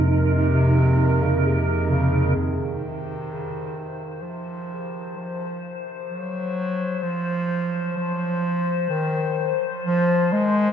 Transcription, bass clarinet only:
Already playing: C3
0.53 C3
1.23 C#3
1.47 C3
1.90 C#3
2.36 D#3
4.22 F3
5.17 F3
6.08 F#3
7.02 F3
7.97 F3
8.90 D#3
9.85 F3
10.32 G#3

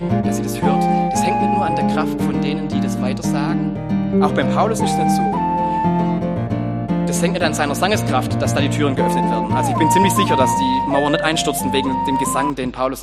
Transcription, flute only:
0.62 A5
0.66 G5
1.15 G#5
4.80 A5
4.85 G5
5.33 A5 B5
8.98 A5
9.51 A#5
9.75 A#5 C6
10.16 C6
10.27 A#5
10.91 E5
10.95 D5
11.32 F5
11.59 A5
11.84 A#5 C6
12.25 C6
12.36 B5

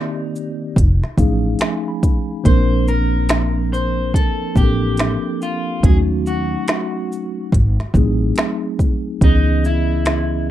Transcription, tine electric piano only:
Already playing: D#3 A#3 C4 G4 D5
1.17 F3 A3 C#4 D#4 G#4 F5
1.60 G#5
1.88 B5
2.43 F3 A#3 C4 D4 A#4
4.54 F3 A#3 C4 D4 G4
4.64 A4
5.83 F#3 A3 C#4 D#4 F#4
7.94 F#3 A3 C4 D#4 G#4
9.22 E3 B3 C#4 G#4 D#5

